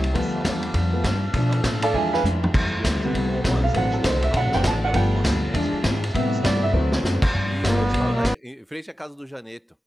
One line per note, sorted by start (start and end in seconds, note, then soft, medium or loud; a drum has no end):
0.00 0.14 C2 medium
0.00 0.13 C#4 medium
0.00 1.31 G4 medium
0.00 0.13 A#4 medium
0.00 0.12 E5 loud
0.00 ride medium
0.14 0.44 D2 medium
0.14 0.34 G2 medium
0.14 0.91 F3 medium
0.14 0.34 F3 soft
0.14 0.92 A3 medium
0.14 0.92 B3 medium
0.14 0.35 B3 medium
0.14 2.52 D4 medium
0.14 0.35 D4 medium
0.14 1.93 B4 medium
0.14 1.93 F5 medium
0.14 kick soft
0.14 ride medium
0.45 0.73 E2 medium
0.45 0.64 G2 medium
0.45 0.64 F3 medium
0.45 0.64 B3 medium
0.45 0.65 D4 medium
0.45 kick soft
0.45 snare medium
0.45 hi-hat pedal medium
0.45 ride medium
0.63 ride medium
0.73 1.03 F2 medium
0.73 0.93 G2 medium
0.73 0.94 F3 medium
0.73 0.94 B3 medium
0.73 0.94 D4 medium
0.73 kick soft
0.73 ride medium
0.93 1.03 F3 soft
0.93 1.04 A3 soft
0.93 1.04 B3 medium
1.03 1.23 G2 medium
1.03 1.33 G2 loud
1.03 1.24 F3 medium
1.03 1.24 B3 medium
1.03 1.24 D4 medium
1.03 kick soft
1.03 snare medium
1.03 hi-hat pedal medium
1.03 ride medium
1.33 1.63 B2 medium
1.33 1.53 B2 medium
1.33 1.54 F3 medium
1.33 1.57 F3 medium
1.33 1.54 A3 medium
1.33 1.57 A3 soft
1.33 1.54 D4 medium
1.33 1.57 D4 medium
1.33 1.93 A4 medium
1.33 kick soft
1.33 ride medium
1.52 ride medium
1.63 1.93 A2 medium
1.63 1.83 B2 medium
1.63 1.83 F3 medium
1.63 1.84 A3 medium
1.63 1.84 D4 medium
1.63 kick soft
1.63 snare medium
1.63 hi-hat pedal medium
1.63 ride medium
1.82 1.95 A4 medium
1.82 1.94 D5 medium
1.82 1.94 F5 medium
1.82 1.94 A5 loud
1.82 ride medium
1.93 2.23 E2 medium
1.93 2.14 E3 medium
1.93 2.16 F3 medium
1.93 2.16 G#3 soft
1.93 2.14 G#3 medium
1.93 2.16 D4 medium
1.93 2.15 D4 medium
1.93 2.54 F4 medium
1.93 2.14 F4 medium
1.93 2.54 G#4 medium
1.93 2.13 G#4 medium
1.93 3.73 E5 medium
1.93 2.13 E5 medium
1.93 2.12 F5 medium
1.93 2.12 G#5 medium
1.93 kick soft
2.13 2.21 B4 medium
2.13 2.20 F5 medium
2.13 2.21 G#5 medium
2.13 2.20 B5 medium
2.13 snare soft
2.23 2.53 F2 medium
2.23 2.44 E3 medium
2.23 2.44 G#3 medium
2.23 2.44 D4 medium
2.23 2.44 F4 medium
2.23 hi-hat pedal soft
2.23 high tom medium
2.44 floor tom medium
2.54 2.83 E2 medium
2.54 2.74 A2 medium
2.54 4.92 C3 medium
2.54 2.74 G3 medium
2.54 2.75 C4 medium
2.54 2.75 E4 medium
2.54 3.73 G4 medium
2.54 4.92 A4 medium
2.54 kick medium
2.54 crash medium
2.83 3.13 D2 medium
2.83 3.03 A2 medium
2.83 3.03 G3 medium
2.83 3.04 C4 medium
2.83 3.04 E4 medium
2.83 kick soft
2.83 snare medium
2.83 hi-hat pedal medium
2.83 ride medium
3.03 3.71 C3 medium
3.03 3.71 G3 soft
3.03 3.71 B3 medium
3.13 3.43 C2 medium
3.13 3.33 A2 medium
3.13 3.34 G3 medium
3.13 3.34 C4 medium
3.13 3.34 E4 medium
3.13 kick soft
3.13 ride medium
3.44 3.73 B1 loud
3.44 3.63 A2 medium
3.44 3.64 G3 medium
3.44 3.64 C4 medium
3.44 3.64 E4 medium
3.44 kick soft
3.44 snare medium
3.44 hi-hat pedal medium
3.44 ride medium
3.64 3.75 F5 medium
3.73 4.03 A1 medium
3.73 3.93 D3 soft
3.73 4.20 E3 medium
3.73 4.21 F#3 soft
3.73 3.94 A3 soft
3.73 3.94 C4 medium
3.73 4.21 C4 medium
3.73 4.93 F#4 medium
3.73 3.95 F#4 soft
3.73 5.37 D5 medium
3.73 3.93 F#5 medium
3.73 kick soft
3.73 ride medium
3.93 4.04 A4 medium
4.04 4.33 C2 loud
4.04 4.24 D3 medium
4.04 4.24 A3 medium
4.04 4.24 C4 medium
4.04 4.25 F#4 medium
4.04 4.23 C5 medium
4.04 kick soft
4.04 snare medium
4.04 hi-hat pedal medium
4.04 ride medium
4.22 4.34 E5 medium
4.22 ride medium
4.34 4.44 B1 medium
4.34 4.54 D3 medium
4.34 4.54 A3 soft
4.34 4.54 C4 medium
4.34 4.55 F#4 medium
4.34 4.53 F#5 medium
4.34 kick soft
4.34 ride medium
4.44 4.53 A1 medium
4.52 4.63 F#1 medium
4.52 4.64 E3 soft
4.52 4.64 F#3 soft
4.52 4.64 C4 medium
4.52 4.65 G5 medium
4.52 snare soft
4.64 4.93 A1 loud
4.64 4.84 D3 medium
4.64 4.84 A3 medium
4.64 4.84 C4 medium
4.64 4.85 F#4 medium
4.64 4.83 A5 loud
4.64 kick soft
4.64 snare medium
4.64 hi-hat pedal medium
4.64 ride medium
4.84 4.95 F#5 medium
4.93 5.23 G1 medium
4.93 5.51 F3 medium
4.93 5.13 G3 medium
4.93 5.51 A3 soft
4.93 5.37 B3 medium
4.93 5.51 B3 medium
4.93 5.13 D4 soft
4.93 6.12 F4 medium
4.93 5.14 F4 medium
4.93 5.37 G4 medium
4.93 5.14 B4 medium
4.93 5.23 G5 medium
4.93 kick soft
4.93 ride medium
5.24 5.53 D2 medium
5.24 5.44 G3 medium
5.24 5.44 D4 medium
5.24 5.44 F4 medium
5.24 5.45 B4 medium
5.24 kick soft
5.24 snare medium
5.24 hi-hat pedal medium
5.24 ride medium
5.54 5.71 E2 loud
5.54 5.74 E3 medium
5.54 5.75 F3 soft
5.54 5.76 G#3 soft
5.54 5.74 G#3 medium
5.54 6.13 D4 medium
5.54 5.76 D4 medium
5.54 5.74 D4 medium
5.54 5.75 F4 medium
5.54 6.13 G#4 medium
5.54 6.14 E5 medium
5.54 kick soft
5.54 ride medium
5.73 muted upright bass stroke soft
5.83 6.13 G#2 loud
5.83 6.03 E3 medium
5.83 6.03 G#3 medium
5.83 6.04 D4 medium
5.83 6.04 F4 medium
5.83 kick soft
5.83 snare medium
5.83 hi-hat pedal medium
5.83 ride medium
6.04 ride medium
6.14 6.33 A2 medium
6.14 6.43 A2 medium
6.14 6.71 C3 medium
6.14 6.71 G3 soft
6.14 6.34 G3 medium
6.14 6.71 B3 medium
6.14 6.34 C4 medium
6.14 6.35 E4 medium
6.14 6.73 G4 medium
6.14 7.33 A4 medium
6.14 6.73 E5 medium
6.14 kick soft
6.14 ride medium
6.44 6.72 G2 medium
6.44 6.63 A2 medium
6.44 6.63 G3 medium
6.44 6.63 C4 medium
6.44 6.64 E4 medium
6.44 6.62 D5 medium
6.44 kick soft
6.44 snare medium
6.44 hi-hat pedal medium
6.44 ride medium
6.63 6.70 E5 medium
6.73 7.02 D2 medium
6.73 6.93 D3 soft
6.73 7.30 E3 medium
6.73 7.31 F#3 soft
6.73 6.93 A3 medium
6.73 7.31 C4 medium
6.73 6.94 C4 soft
6.73 7.33 F#4 medium
6.73 6.94 F#4 medium
6.73 7.33 D5 medium
6.92 snare medium
7.03 7.20 F#2 loud
7.03 7.23 D3 medium
7.03 7.23 A3 medium
7.03 7.24 C4 medium
7.03 7.24 F#4 medium
7.03 snare medium
7.03 hi-hat pedal medium
7.22 kick medium
7.22 crash loud
7.32 7.52 G2 soft
7.32 7.63 G2 medium
7.32 7.53 F3 medium
7.32 8.35 B3 medium
7.32 7.53 B3 medium
7.32 7.53 D4 medium
7.32 8.35 F4 medium
7.32 8.35 G4 medium
7.32 8.35 D5 medium
7.32 kick soft
7.63 7.92 G1 medium
7.63 7.83 G2 medium
7.63 7.83 F3 medium
7.63 7.79 G3 medium
7.63 7.79 A3 medium
7.63 7.80 B3 medium
7.63 7.83 B3 medium
7.63 7.80 D4 medium
7.63 7.84 D4 medium
7.63 7.80 F4 medium
7.63 kick soft
7.63 snare medium
7.63 hi-hat pedal medium
7.63 ride medium
7.67 8.16 B3 medium
7.92 8.22 B1 medium
7.92 8.12 G2 soft
7.92 8.13 F3 medium
7.92 8.13 B3 medium
7.92 8.13 D4 medium
7.92 kick soft
7.92 ride medium
8.14 8.28 A#3 medium
8.23 8.35 A1 medium
8.23 8.35 G2 medium
8.23 8.35 F3 medium
8.23 8.35 B3 medium
8.23 8.35 D4 medium
8.23 kick soft
8.23 snare medium
8.23 hi-hat pedal soft
8.23 ride medium